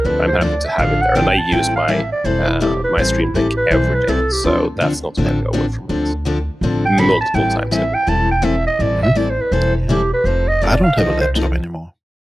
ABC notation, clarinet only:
X:1
M:4/4
L:1/8
Q:"Swing" 1/4=165
K:Am
V:1 name="Clarinet"
B c d e f ^f g a | g f e d c E G B | c E G B c B A G | F z6 z |
z4 z g b a | g B e g a g e ^d | d e (3d c B c E G B | c _e d f e c z2 |]